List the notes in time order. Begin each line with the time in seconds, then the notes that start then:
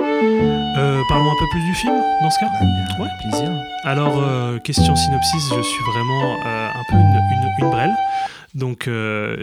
0.00 D4 A4
0.21 A3
0.39 D2 F#5
0.97 B5
1.14 D4 A4
1.51 A5
1.87 D4 A4 G5
2.61 F#2 F#5
3.32 D4 A4 F#5
4.06 D4 A4
4.77 E2 G5
5.32 C#6
5.51 D4 B4
5.85 B5
6.20 D4 B4 A5
6.92 G2 G5
7.61 E4 B4 G5